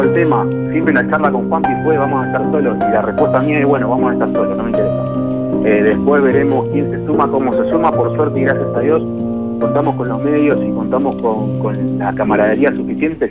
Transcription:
<<
  \new Staff \with { instrumentName = "Felt piano" } { \time 4/4 \key c \minor \tempo 4 = 75 bes'2 g''4. f''8 | ees''4. d''8 ees''2 | bes'4. c''16 ees''16 d''2 | d''4 c''2~ c''8 r8 | }
  \new Staff \with { instrumentName = "Felt piano" } { \time 4/4 \key c \minor c8 c'8 <g ees' g'>8 g8 c8 c'8 <g ees' g'>8 g8 | c8 c'8 <g ees' g'>8 g8 c8 c'8 <g ees' g'>8 g8 | bes,8 f8 <bes f' aes'>8 bes8 bes,8 f8 <bes f' aes'>8 bes8 | c8 c'8 <g ees' g'>8 g8 c8 c'8 <g ees' g'>8 g8 | }
>>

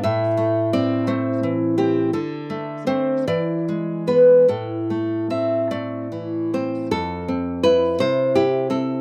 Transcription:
\new Staff \with { instrumentName = "Nylon-string guitar" } { \time 6/8 \key a \minor \tempo 4. = 55 << { e''4 d''8 c''8 r8 g'8 | a'4 c''8 d''4 b'8 | a'4 e''8 d''4 c''8 | a'4 b'8 c''8 g'8 a'8 | } \\ { a,8 a8 c'8 a8 e8 c'8 | d8 a8 <a c'>8 e8 gis8 <gis b>8 | a,8 a8 c'8 a8 e8 c'8 | f,8 c'8 e'8 c8 e'8 c'8 | } >> }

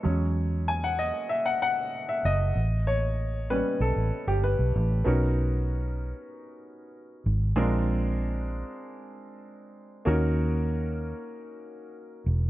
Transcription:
<<
  \new Staff \with { instrumentName = "Grand piano" } { \time 4/4 \key b \major \tempo 4 = 96 a'16 r8. gis''16 fis''16 dis''8 e''16 fis''16 fis''8. e''16 dis''8~ | dis''8 cis''4 b'8 a'8. g'16 b'4 | <b cis' dis' fis' ais'>1 | <gis c' d' eis' ais'>1 |
<ais cis' dis' fis' ais'>1 | }
  \new Staff \with { instrumentName = "Grand piano" } { \time 4/4 \key b \major <fis gis cis'>1 | r4. <g b cis'>8 r2 | r1 | r1 |
r1 | }
  \new Staff \with { instrumentName = "Fingered electric bass" } { \clef bass \time 4/4 \key b \major e,4.~ e,16 r4. r16 fis,,8 | a,,4.~ a,,16 r16 b,,16 a,,16 r16 g,,8 b,,16 a,,8 | b,,4.~ b,,16 r4. r16 gis,,8 | ais,,4.~ ais,,16 r2 r16 |
dis,4.~ dis,16 r4. r16 e,,8 | }
>>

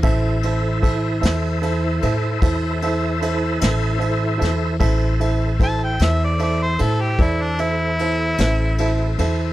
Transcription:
<<
  \new Staff \with { instrumentName = "Harmonica" } { \time 12/8 \key a \minor \tempo 4. = 50 r1. | r4 a''16 g''16 e''16 d''16 d''16 c''16 a'16 g'16 e'16 d'16 e'2 r8 | }
  \new Staff \with { instrumentName = "Tonewheel organ" } { \time 12/8 \key a \minor <e' a' c'' e''>1. | <a' c'' e''>1. | }
  \new Staff \with { instrumentName = "Grand piano" } { \time 12/8 \key a \minor <e' a' c'' e''>8 <e' a' c'' e''>8 <e' a' c'' e''>8 <e' a' c'' e''>8 <e' a' c'' e''>8 <e' a' c'' e''>8 <e' a' c'' e''>8 <e' a' c'' e''>8 <e' a' c'' e''>8 <e' a' c'' e''>8 <e' a' c'' e''>8 <e' a' c'' e''>8 | <e' a' c'' e''>8 <e' a' c'' e''>8 <e' a' c'' e''>8 <e' a' c'' e''>8 <e' a' c'' e''>8 <e' a' c'' e''>8 <e' a' c'' d''>8 <e' a' c'' e''>8 <e' a' c'' e''>8 <e' a' c'' e''>8 <e' a' c'' e''>8 <e' a' c'' e''>8 | }
  \new Staff \with { instrumentName = "Upright bass" } { \clef bass \time 12/8 \key a \minor a,,4. e,4 a,8 e,4. a,,4 e,8 | a,,4. e,4 a,8 e,4. a,,4 e,8 | }
  \new DrumStaff \with { instrumentName = "Drums" } \drummode { \time 12/8 <bd cymr>8 cymr8 <bd cymr>8 <cymr sn>8 cymr8 cymr8 <bd cymr>8 cymr8 cymr8 <cymr sn>8 cymr8 <cymr sn>8 | <bd cymr>8 cymr8 <bd cymr>8 <cymr sn>8 cymr8 cymr8 <bd cymr>8 cymr8 cymr8 <cymr sn>8 cymr8 cymr8 | }
>>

